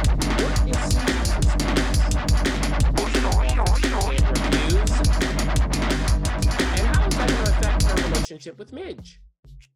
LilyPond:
<<
  \new Staff \with { instrumentName = "Wobble bass" } { \clef bass \time 4/4 \key g \minor \tempo 4 = 174 g,,8 g,,2~ g,,8 bes,,4 | g,,2~ g,,8 g,,8 g,,4~ | g,,8 r2. r8 | g,,2~ g,,8 g,,8 g,,4~ |
g,,8 g,,2~ g,,8 bes,,4 | g,,2~ g,,8 g,,8 g,,4 | }
  \new Staff \with { instrumentName = "Wobble bass" } { \clef bass \time 4/4 \key g \minor r1 | r1 | r8 g,,2.~ g,,8 | r1 |
r1 | r1 | }
  \new DrumStaff \with { instrumentName = "Drums" } \drummode { \time 4/4 <hh bd>8 <hh sn tamb>16 sn16 <hh sn>8 <hh bd tamb>8 <hh bd>8 <hh bd tamb>16 tamb16 <hh sn>8 <hh bd tamb>8 | <hh bd>8 <hh sn tamb>16 sn16 <hh sn>8 <hh bd tamb>8 <hh bd>8 <hh bd tamb>16 tamb16 <hh sn>16 sn16 <hh sn tamb>8 | <hh bd>8 <hh sn tamb>16 sn16 <hh sn>8 <hh bd tamb>8 <hh bd>8 <hh bd tamb>16 tamb16 <hh sn>8 <hh bd tamb>8 | <hh bd>8 <hh sn tamb>16 sn16 <hh sn>8 <hh bd tamb>8 <hh bd>8 <hh bd tamb>16 tamb16 <hh sn>16 sn16 <hh sn tamb>8 |
<hh bd>8 <hh sn tamb>16 sn16 <hh sn>8 <hh bd tamb>8 <hh bd>8 <hh bd tamb>16 tamb16 <hh sn>8 <hh bd tamb>8 | <hh bd>8 <hh sn tamb>16 sn16 <hh sn>8 <hh bd tamb>8 <hh bd>8 <hh bd tamb>16 tamb16 <hh sn>16 sn16 <hh sn tamb>8 | }
>>